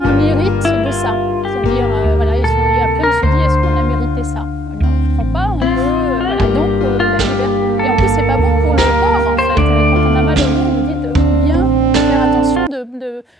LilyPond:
<<
  \new Staff \with { instrumentName = "Pedal steel guitar" } { \time 4/4 \key g \minor \tempo 4 = 76 f'8. e'16 f'8. g'4~ g'16 a'8. bes'16 | c''4 r2 f'8. g'16~ | g'8. f'16 g'8. a'4~ a'16 bes'8. c''16 | d''4 r2 d'8. f'16 | }
  \new Staff \with { instrumentName = "French horn" } { \time 4/4 \key g \minor r1 | r1 | bes1 | a4 c'8 r8 d'8 c'4. | }
  \new Staff \with { instrumentName = "Steel-string acoustic guitar" } { \time 4/4 \key g \minor << { <g bes d'>8 bes4. bes2 | r8 f'4. c'4 c'4 | <g bes f'>8 f'4. bes4 g'4 | r8 f'4. c'4 a'4 | } \\ { g,2. bes,8 c8 | d1 | g,1 | d1 | } >> }
  \new Staff \with { instrumentName = "Fretless electric bass" } { \clef bass \time 4/4 \key g \minor g,,2 g,,8 d,4. | d,2 d,8 a,,4. | g,,2 g,,8 d,4. | d,2 d,8 a,,4. | }
  \new DrumStaff \with { instrumentName = "Drums" } \drummode { \time 4/4 r4 r4 r4 r4 | r4 r4 r4 r4 | bd4 <bd sn>4 bd4 <bd sn>4 | bd4 <bd sn>4 bd4 <bd sn>4 | }
>>